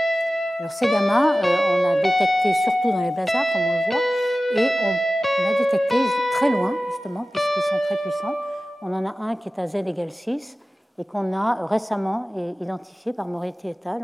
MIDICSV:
0, 0, Header, 1, 2, 480
1, 0, Start_track
1, 0, Key_signature, 2, "major"
1, 0, Tempo, 612245
1, 1626, Time_signature, 4, 2, 24, 8
1, 3080, Tempo, 662252
1, 4520, Tempo, 726392
1, 5480, Tempo, 759494
1, 9063, End_track
2, 0, Start_track
2, 0, Title_t, "Overdriven electric guitar"
2, 0, Program_c, 0, 29
2, 0, Note_on_c, 0, 76, 56
2, 656, Note_off_c, 0, 76, 0
2, 659, Note_on_c, 0, 74, 48
2, 1111, Note_off_c, 0, 74, 0
2, 1130, Note_on_c, 0, 73, 46
2, 1604, Note_off_c, 0, 73, 0
2, 1607, Note_on_c, 0, 78, 60
2, 2569, Note_off_c, 0, 78, 0
2, 2572, Note_on_c, 0, 76, 47
2, 3041, Note_off_c, 0, 76, 0
2, 3075, Note_on_c, 0, 71, 45
2, 3549, Note_on_c, 0, 76, 55
2, 3557, Note_off_c, 0, 71, 0
2, 4030, Note_off_c, 0, 76, 0
2, 4032, Note_on_c, 0, 73, 39
2, 4495, Note_off_c, 0, 73, 0
2, 4515, Note_on_c, 0, 71, 38
2, 5203, Note_off_c, 0, 71, 0
2, 5480, Note_on_c, 0, 74, 36
2, 7625, Note_off_c, 0, 74, 0
2, 9063, End_track
0, 0, End_of_file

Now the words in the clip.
Alors ces gamma, on a détecté surtout dans les blazars, comme on le voit, et on a détecté très loin, justement, puisqu'ils sont très puissants, on en a un qui est à z égale 6 et qu'on a récemment identifié par Moretti et al.